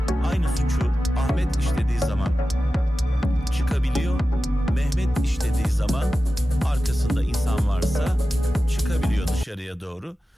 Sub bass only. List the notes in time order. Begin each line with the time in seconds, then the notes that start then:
0.08 B1
0.57 B1
1.05 B1
1.42 B1
1.53 B1
2.02 B1
2.50 B1
2.99 B1
3.35 B1
3.47 B1
3.95 B1
4.44 F#1
4.92 B1
5.29 B1
5.40 B1
5.89 B1
6.37 B1
6.86 B1
7.22 B1
7.34 B1
7.82 B1
8.31 B1
8.79 B1
9.16 B1
9.28 B1